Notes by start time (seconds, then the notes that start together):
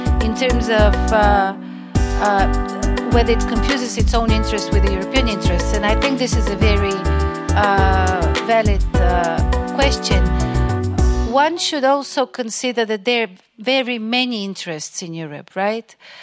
Already playing: F#3 B3 D4
0.06 C#2 B3 D4 F#4, kick, shaker
0.21 cross-stick, shaker
0.36 shaker
0.49 B1 B3 D4 F#4, cross-stick, closed hi-hat, shaker
0.64 shaker
0.79 B1 B3 D4 F#4, kick, shaker
0.93 cross-stick, shaker
1.08 closed hi-hat, shaker
1.22 B1 B3 D4 F#4, shaker
1.95 G1 G3 B3 D4 G4, kick, crash, shaker
2.10 shaker
2.25 closed hi-hat, shaker
2.39 F#1 B3 D4 G4, shaker
2.54 shaker
2.68 shaker
2.82 G1 B3 D4 G4, closed hi-hat, shaker
2.97 cross-stick, shaker
3.12 G1 B3 D4 G4, kick, shaker
3.26 shaker
3.41 closed hi-hat, shaker
3.55 F#1 B3 D4 G4, shaker
3.70 cross-stick, clap, shaker
3.84 shaker
3.99 E1, kick, closed hi-hat, shaker
4.14 shaker
4.28 A1 E3 A3 C#4 E4 A4, kick, shaker
4.43 shaker
4.58 closed hi-hat, shaker
4.72 B1 C#4 E4 A4, kick, shaker
4.87 cross-stick, shaker
5.01 shaker
5.16 A1 C#4 E4 A4, cross-stick, closed hi-hat, high timbale, shaker
5.30 shaker
5.45 A1 C#4 E4 A4, kick, shaker
5.59 cross-stick, shaker
5.74 closed hi-hat, shaker
5.88 A1 C#4 E4 A4, shaker
6.03 cross-stick, clap, shaker
6.17 shaker
6.32 C#4 E4 A4, kick, closed hi-hat, high timbale, shaker
6.47 cross-stick, high timbale, shaker
6.61 E2 B3 D4 E4 G4, kick, shaker
6.76 shaker
6.91 closed hi-hat, shaker
7.05 D2 D4 E4 G4, shaker
7.20 G4, shaker
7.35 shaker
7.48 E2 D4 E4 G4, closed hi-hat, shaker
7.63 cross-stick, shaker
7.78 E2 D4 E4 G4 A4, kick, shaker
7.92 shaker
8.07 closed hi-hat, shaker
8.21 D2 D4 E4 G4, shaker
8.36 cross-stick, clap, shaker
8.51 shaker
8.65 F#1, kick, closed hi-hat, shaker
8.80 shaker
8.94 B1 F#3 B3 D4 F#4 B4, kick, shaker
9.09 shaker
9.24 closed hi-hat, shaker
9.38 C#2 B3 D4 F#4, kick, shaker
9.53 B4, cross-stick, shaker
9.68 shaker
9.81 B1 B3 D4 F#4 A4, cross-stick, closed hi-hat, shaker
9.96 shaker
10.11 B1 B3 D4 F#4 B4, kick, high tom, shaker
10.25 high tom, shaker
10.40 E4, closed hi-hat, mid tom, shaker
10.54 B1 B3 D4 F#4, mid tom, shaker
10.69 F#4, mid tom, shaker
10.83 mid tom, shaker
10.98 B1 B3 D4 F#4, kick, crash, shaker